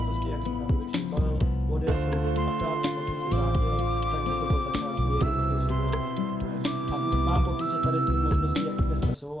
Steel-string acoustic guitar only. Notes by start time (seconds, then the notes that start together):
Already playing: G2 F3 B3 E4
0.46 B3
0.93 F3
1.41 B3
1.88 D3
2.36 A3
2.84 F4
3.31 C4
3.79 F4
4.26 C4
4.74 A3
5.21 C3
5.69 C3
6.17 G3
6.65 E4
7.12 B3
7.60 E4
8.07 B3
8.55 G3
9.03 B3